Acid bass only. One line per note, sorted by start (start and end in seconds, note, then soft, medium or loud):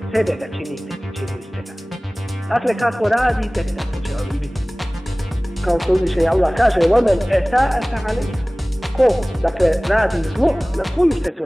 0.02 0.09 G2 medium
0.15 0.25 G2 medium
0.27 0.34 G2 medium
0.52 0.59 G2 medium
0.91 0.95 F3 loud
1.03 1.10 G2 medium
1.16 1.26 G2 medium
1.28 1.35 G2 medium
1.53 1.60 G2 medium
1.91 1.95 F3 loud
2.03 2.11 G2 medium
2.17 2.27 G2 medium
2.29 2.55 G2 medium
2.54 2.81 G3 medium
2.79 2.94 G2 medium
2.92 2.99 A#2 medium
3.04 3.09 G#2 loud
3.18 3.27 G1 medium
3.29 3.37 G2 medium
3.55 3.62 G2 medium
3.93 3.97 F3 loud
4.05 4.12 G2 medium
4.18 4.28 G2 medium
4.56 4.63 G2 medium
4.94 4.98 F3 loud
5.06 5.13 G2 medium
5.19 5.29 G2 medium
5.31 5.39 G2 medium
5.56 5.64 G2 medium
5.95 5.99 F3 loud
6.07 6.14 G2 medium
6.20 6.30 G2 medium
6.57 6.65 G2 medium
6.96 7.00 F3 loud
7.08 7.15 G2 medium
7.21 7.31 G2 medium
7.33 7.40 G2 medium
7.58 7.65 G2 medium
7.97 8.01 F3 loud
8.08 8.16 G2 medium
8.22 8.32 G2 medium
8.34 8.41 G2 medium
8.59 8.66 G2 medium
8.98 9.01 F3 loud
9.09 9.17 G2 medium
9.23 9.32 G2 medium
9.35 9.42 G2 medium
9.60 9.67 G2 medium
9.98 10.02 F3 loud
10.10 10.18 G2 medium
10.24 10.33 G2 medium
10.35 10.62 G2 medium
10.61 10.87 G3 medium
10.86 11.01 G2 medium
10.99 11.06 A#2 medium
11.11 11.15 G#2 loud
11.24 11.28 G1 medium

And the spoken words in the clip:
sebe ga činite i činili ste ga. Dakle, kako radite, tako će vam i biti. Kao što uzviše Allah kaže, وَمَنْ أَسَاءَ فَعَلَيْهَا Ko, dakle, radi zlo, na svoju štetu